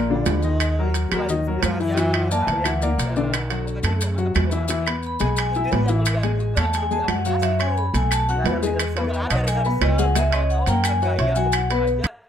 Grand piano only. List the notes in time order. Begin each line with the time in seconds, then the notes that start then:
0.10 D3 D4 F4
0.44 D#3 D#4 D#5
0.79 F#3 F#4 A#4
1.13 F#3 F#4 A#4
1.29 D#3 D#4 D#5
1.47 F#3 F#4 A#4
1.80 E3 E4 E5
1.97 E3 E4 E5
2.31 A#3 A#4 D5
2.65 E3 E4 E5
2.82 A#3 A#4 D5
3.17 D3 D4 D5
3.50 F#3 F#4 F#5
3.85 A3 A4 A5
4.18 F#3 F#4 F#5
4.52 E3 E4 E5
4.69 E3 E4 E5
4.87 B3 B4 B5
5.20 G#3 G#4 G#5
5.56 E4 E5 E6
5.71 B3 B4 B5
5.89 E3 E4 E5
6.24 G#3 G#4 G#5
6.57 A3 A4 A5
6.91 G#3 G#4 G#5
7.26 F#3 F#4 F#5
7.42 F#3 F#4 F#5
7.59 C#4 C#5 C#6
7.94 A3 A4 A5
8.29 F#4 F#5 F#6
8.46 B3 B4 B5
8.63 G#3 G#4 G#5
8.98 B3 B4 B5
9.31 D#4 D#5 D#6
9.65 B3 B4 B5
9.99 G#3 G#4 G#5
10.16 G#3 G#4 G#5
10.33 C#4 C#5 C#6
10.68 A#3 A#4 A#5
11.02 F#4 F#5 F#6
11.19 C#4 C#5 C#6
11.35 F#3 F#4 F#5
11.70 B3 B4 B5